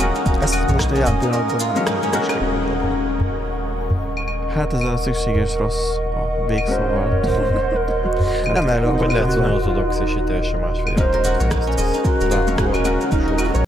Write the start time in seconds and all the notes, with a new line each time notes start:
Already playing: D#1 F#3 C#4 D#4 A#4 C#5 D#5 G#5 D#6
0.00 G#3 C#4 F#4 A#4
0.15 D#4, shaker
0.24 D#1 G#3 C#4 D#4 F#4, kick, shaker
0.28 A#4
0.42 A#4, shaker
0.52 F#4, claves, shaker
0.68 A#1 C#5, udu, shaker
0.79 D#4, kick, cross-stick, shaker
0.95 C#4, shaker
1.06 D#1 D#5, udu, shaker
1.22 D#4, shaker
1.33 A#4, shaker
1.49 A#4, shaker
1.60 F4, shaker
1.75 F#3 G#3 C#4 A#4 C#5, shaker
1.87 D#4, cross-stick, shaker
2.03 C#4, shaker
2.12 G#3 C#4 F#4 A#4, cross-stick, shaker
2.29 D#4, cross-stick, claves, shaker
2.38 D#1 G#3 C#4 F#4 A#4 D#5 F#5 C#6
2.42 A#4
2.83 udu
3.20 udu
3.90 udu
4.17 claves
4.28 claves
4.81 claves
5.35 udu
6.58 claves
6.67 G#3 C#4 F#4 C5 C6
6.71 A#4
6.96 C#5
7.12 udu
7.23 C#5
7.28 C5
7.49 udu
7.76 A#4
8.03 F#4
8.19 udu
8.46 claves
8.56 claves
8.84 D#4
9.10 F#4, claves
9.27 F#4
9.63 F4, udu
9.91 D#4
10.87 claves
10.96 D#1 G#3 C#4 D#4 F#4 A#4 C5 D#5 A#5, kick, shaker
11.00 A#4
11.14 A#4
11.24 F#4, shaker
11.40 A#1 A#4 C#5, shaker
11.51 D#4, kick, cross-stick, shaker
11.67 C#4
11.78 D#1 G#4 D#5, shaker
11.94 D#4, shaker
12.04 F#4 A#4, kick, shaker
12.21 D#1 A#4, shaker
12.31 F4, shaker
12.47 F#3 G#3 C#4 A#4 C#5, shaker
12.58 D#1 D#4 F#4, kick, cross-stick, shaker
12.67 G#4
12.74 C#4 F#4, claves, shaker
12.84 G#3 C#4 F#4 A#4, claves, shaker
13.01 D#4, shaker
13.10 D#1 G#3 C#4 D#4 F#4 A#4, kick, shaker
13.28 A#4
13.38 F#4, claves, shaker
13.54 A#1 C#5, shaker